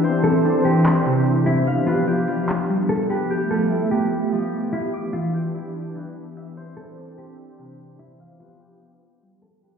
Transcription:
Already playing: analog synth pad D4, harp E4 G4 E5
0.04 analog synth pad E3 C4 C5, harp C5, closed hi-hat
0.24 harp E4, clean electric guitar A4, closed hi-hat
0.44 harp D4, closed hi-hat
0.65 harp C4, clean electric guitar G4, closed hi-hat
0.86 clap, closed hi-hat
1.05 harp C3, closed hi-hat
1.26 closed hi-hat
1.46 clean electric guitar E4, harp E4, closed hi-hat
1.67 analog synth pad F3 B3 D4 G4, harp F5, closed hi-hat
1.87 clean electric guitar F4, harp B4, closed hi-hat
2.07 harp G4, closed hi-hat
2.28 harp F4, closed hi-hat
2.49 clap, closed hi-hat
2.69 harp G3, closed hi-hat
2.76 closed hi-hat
2.83 closed hi-hat
2.89 clean electric guitar A4, closed hi-hat
2.96 closed hi-hat
3.03 closed hi-hat
3.10 clean electric guitar G4, harp B4, closed hi-hat
3.17 closed hi-hat
3.23 closed hi-hat
3.30 analog synth pad F3 A3 G4 E5, harp G4
3.50 harp F4, clean electric guitar A4
3.71 harp E4
3.91 harp B3, clean electric guitar G4
4.32 harp F3
4.73 clean electric guitar E4, harp F4
4.93 analog synth pad E3 D4, harp D6
5.13 clean electric guitar F4, harp E5
5.34 harp G4
5.54 harp E4
5.96 harp E3
6.37 harp E5
6.57 analog synth pad C4 D4 C5, harp C5
6.77 harp E4, clean electric guitar A4
6.97 harp D4
7.18 harp C4, clean electric guitar G4
7.58 harp C3
7.99 harp E4, clean electric guitar E4
8.20 analog synth pad F3 B3 G4, harp F5
8.40 clean electric guitar F4, harp B4
8.60 harp G4
8.81 harp F4
9.22 harp G3
9.42 clean electric guitar A4
9.63 clean electric guitar G4, harp B4

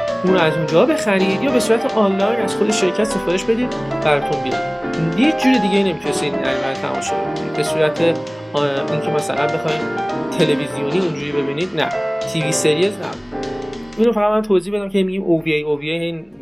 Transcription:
0.07 upright bass A#1, grand piano C#5, kick, hi-hat pedal, ride
0.26 grand piano D#3 A#3 C4 D#4 C5, muted upright bass stroke, ride
0.38 upright bass C2, grand piano A#4, kick, ride
0.50 grand piano C5
0.57 grand piano A#4, kick
0.68 upright bass D#2, grand piano A4, kick, hi-hat pedal, ride
0.89 grand piano D#5
0.98 upright bass F2
1.18 grand piano F3 A3 D#4 G4, snare
1.28 upright bass C2, snare, hi-hat pedal
1.48 grand piano D#4 D#5, kick, crash
1.59 upright bass F2, grand piano D4 F4 A4 D5, kick
1.80 grand piano G4 D5 G5
1.89 upright bass G2, kick, hi-hat pedal, ride
2.11 grand piano F4 F5
2.19 upright bass A2, grand piano G4 C5 D5 G5, kick, ride
2.39 grand piano D3 A#3 C4 A4
2.50 upright bass D2, kick, hi-hat pedal, ride
2.69 grand piano F4 F5, ride
2.80 upright bass E2, grand piano D4 G4 B4 D5, kick, ride
3.00 grand piano C#4 C#5, kick
3.10 upright bass D2, grand piano B3 G4 B4, kick, hi-hat pedal, ride
3.30 ride
3.41 upright bass A1, kick, ride
3.61 grand piano E3 A3 C#4 G4
3.71 upright bass C#2, grand piano D4 D5, kick, hi-hat pedal, ride
3.91 grand piano E4 E5, ride
4.01 upright bass D2, grand piano D4 F4 A4 D5, kick, ride
4.22 grand piano G4 C5 G5
4.32 upright bass A#1, kick, hi-hat pedal, ride
4.43 upright bass A1
4.51 upright bass F1, grand piano F4 C5 F5, snare, ride
4.62 upright bass C2
4.82 grand piano D3 A3 C4 F4
4.93 upright bass D2, kick, hi-hat pedal, ride
5.12 ride
5.22 upright bass F2, grand piano G4 C5 D#5 G5, kick, ride
5.42 grand piano G#4 D#5 G#5
5.53 upright bass D#2, kick, hi-hat pedal, ride
5.73 snare, ride
5.83 upright bass E2
6.03 grand piano E3 G#3 D4 F#4, snare
6.13 upright bass F#2, grand piano F#5, snare, hi-hat pedal
6.18 grand piano F#4
6.33 grand piano E4 E5, mid tom
6.44 upright bass D#2, grand piano D4 F4 G4 D5, kick, crash
6.63 grand piano G4 D5 G5, muted upright bass stroke
6.74 upright bass G2, kick, hi-hat pedal, ride
6.94 grand piano F4 F5, ride
7.05 upright bass F2, grand piano G4 A#4 D5 G5, kick, ride
7.24 grand piano D#3 G3 D4 F4, muted upright bass stroke, kick
7.36 upright bass D#2, hi-hat pedal, ride
7.54 grand piano F4 F5, ride
7.66 upright bass C2, grand piano D#4 G4 A#4 D#5, kick, ride
7.85 grand piano D4 D5
7.96 upright bass A#1, grand piano D#3 A#3 C4 D#4 G4 C5, kick, hi-hat pedal, ride
8.15 ride
8.26 upright bass A1, kick, ride
8.57 upright bass C2, grand piano D4 D5, kick, hi-hat pedal, ride
8.76 grand piano D3 A3 A#3 D#4 G4 D#5, ride
8.88 upright bass A#1, grand piano D4 F4 A4 D5, kick, ride
9.06 grand piano G4 D5 G5
9.18 upright bass A1, kick, hi-hat pedal, ride
9.36 grand piano F4 A#4 D5 F5, ride
9.49 upright bass G1, kick, ride
9.68 grand piano F4 A#4 F5, snare, ride
9.79 upright bass A#1, grand piano D3 G3 A#3 F4, hi-hat pedal
9.97 grand piano G4 G5, ride
10.09 upright bass C2, grand piano C#3 G#3 B3 D#4 E4 G4 A#4 D#5, kick, ride
10.30 grand piano C3 G3 A#3 D#4
10.39 upright bass D#2, grand piano C4 C5, kick, hi-hat pedal, ride
10.59 grand piano D4 D5
10.69 upright bass F2, grand piano C4 D#4 A4
10.74 grand piano A3
10.90 grand piano C3 F3 A3 F4, snare
11.00 upright bass G2, snare, hi-hat pedal
11.20 kick, crash
11.30 upright bass F2, grand piano C3 F3 A3 E4, kick
11.60 upright bass E2, kick, hi-hat pedal, ride
11.79 grand piano F5, ride
11.91 upright bass D2, grand piano A4 C5 E5, kick, ride
12.21 upright bass C2, kick, hi-hat pedal, ride
12.40 grand piano D3 G#3 C4 G4 C5, ride
12.51 upright bass A#1, grand piano F4 G#4 D5, kick, ride
12.82 upright bass G#1, kick, hi-hat pedal, ride
13.01 snare
13.12 upright bass G1, kick, ride
13.32 grand piano D3 G#3 C4 G4
13.42 upright bass A#1, kick, hi-hat pedal, ride
13.62 ride
13.72 upright bass D#2, kick, ride
13.92 ride

